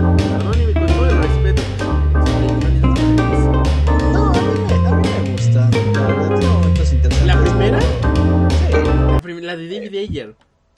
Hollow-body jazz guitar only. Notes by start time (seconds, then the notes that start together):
0.76 E4
0.90 F4
1.11 G4
1.24 A4
2.84 C4
2.98 D#4
3.19 G4
3.33 A4
3.54 C5
4.36 A#4
4.72 C5
4.92 A4
5.05 C5
5.75 A#4
6.09 C5
6.31 G#4
6.44 C5
8.74 A#4
8.88 A4
9.09 C5